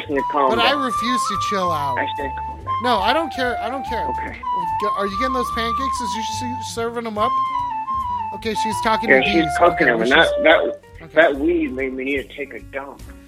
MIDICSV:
0, 0, Header, 1, 2, 480
1, 0, Start_track
1, 0, Tempo, 356718
1, 1192, Time_signature, 3, 2, 24, 8
1, 3584, Tempo, 348432
1, 7904, Tempo, 340136
1, 11744, Tempo, 332410
1, 15516, End_track
2, 0, Start_track
2, 0, Title_t, "Bansuri"
2, 0, Program_c, 0, 73
2, 228, Note_on_c, 0, 83, 82
2, 463, Note_on_c, 0, 81, 85
2, 483, Note_off_c, 0, 83, 0
2, 707, Note_on_c, 0, 86, 87
2, 727, Note_off_c, 0, 81, 0
2, 763, Note_on_c, 0, 84, 95
2, 776, Note_off_c, 0, 86, 0
2, 960, Note_on_c, 0, 86, 102
2, 981, Note_off_c, 0, 84, 0
2, 1197, Note_off_c, 0, 86, 0
2, 1205, Note_on_c, 0, 86, 106
2, 1442, Note_on_c, 0, 84, 95
2, 1462, Note_off_c, 0, 86, 0
2, 1688, Note_on_c, 0, 88, 88
2, 1708, Note_off_c, 0, 84, 0
2, 1754, Note_on_c, 0, 86, 95
2, 1767, Note_off_c, 0, 88, 0
2, 2152, Note_off_c, 0, 86, 0
2, 2160, Note_on_c, 0, 84, 92
2, 2399, Note_on_c, 0, 83, 95
2, 2419, Note_off_c, 0, 84, 0
2, 2658, Note_on_c, 0, 81, 78
2, 2678, Note_off_c, 0, 83, 0
2, 3359, Note_off_c, 0, 81, 0
2, 3594, Note_on_c, 0, 84, 96
2, 3815, Note_off_c, 0, 84, 0
2, 3820, Note_on_c, 0, 83, 87
2, 4048, Note_on_c, 0, 81, 89
2, 4068, Note_off_c, 0, 83, 0
2, 4299, Note_on_c, 0, 79, 82
2, 4320, Note_off_c, 0, 81, 0
2, 4526, Note_on_c, 0, 77, 77
2, 4547, Note_off_c, 0, 79, 0
2, 5009, Note_on_c, 0, 79, 77
2, 5030, Note_off_c, 0, 77, 0
2, 5253, Note_on_c, 0, 81, 79
2, 5274, Note_off_c, 0, 79, 0
2, 5745, Note_off_c, 0, 81, 0
2, 6014, Note_on_c, 0, 84, 77
2, 6061, Note_on_c, 0, 83, 84
2, 6075, Note_off_c, 0, 84, 0
2, 6286, Note_on_c, 0, 81, 84
2, 6306, Note_off_c, 0, 83, 0
2, 6521, Note_on_c, 0, 84, 94
2, 6542, Note_off_c, 0, 81, 0
2, 6738, Note_on_c, 0, 86, 95
2, 6759, Note_off_c, 0, 84, 0
2, 6965, Note_off_c, 0, 86, 0
2, 6973, Note_on_c, 0, 86, 97
2, 7203, Note_on_c, 0, 84, 89
2, 7224, Note_off_c, 0, 86, 0
2, 7423, Note_on_c, 0, 86, 91
2, 7444, Note_off_c, 0, 84, 0
2, 7900, Note_on_c, 0, 84, 84
2, 7921, Note_off_c, 0, 86, 0
2, 8136, Note_on_c, 0, 83, 81
2, 8157, Note_off_c, 0, 84, 0
2, 8394, Note_on_c, 0, 81, 81
2, 8415, Note_off_c, 0, 83, 0
2, 9116, Note_off_c, 0, 81, 0
2, 9868, Note_on_c, 0, 84, 109
2, 10356, Note_on_c, 0, 83, 94
2, 10377, Note_off_c, 0, 84, 0
2, 10596, Note_on_c, 0, 81, 83
2, 10618, Note_off_c, 0, 83, 0
2, 10809, Note_off_c, 0, 81, 0
2, 10818, Note_on_c, 0, 84, 83
2, 11057, Note_on_c, 0, 83, 91
2, 11078, Note_off_c, 0, 84, 0
2, 11285, Note_on_c, 0, 81, 77
2, 11306, Note_off_c, 0, 83, 0
2, 11514, Note_off_c, 0, 81, 0
2, 11789, Note_on_c, 0, 81, 96
2, 12023, Note_on_c, 0, 83, 92
2, 12044, Note_off_c, 0, 81, 0
2, 12244, Note_on_c, 0, 81, 88
2, 12265, Note_off_c, 0, 83, 0
2, 12478, Note_off_c, 0, 81, 0
2, 12508, Note_on_c, 0, 79, 90
2, 12729, Note_on_c, 0, 77, 98
2, 12751, Note_off_c, 0, 79, 0
2, 13702, Note_on_c, 0, 76, 79
2, 13723, Note_off_c, 0, 77, 0
2, 14093, Note_off_c, 0, 76, 0
2, 14093, Note_on_c, 0, 76, 54
2, 14162, Note_on_c, 0, 74, 79
2, 14183, Note_off_c, 0, 76, 0
2, 14874, Note_off_c, 0, 74, 0
2, 15516, End_track
0, 0, End_of_file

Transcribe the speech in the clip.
just need to calm But I refuse to chill out. I to calm down. No, I don't care. I don't care. Okay. Are you getting those pancakes? Is she serving them up? Okay, she's talking Yeah, to she's Dee's. cooking okay, them, and that that that weed made me need to take a dump.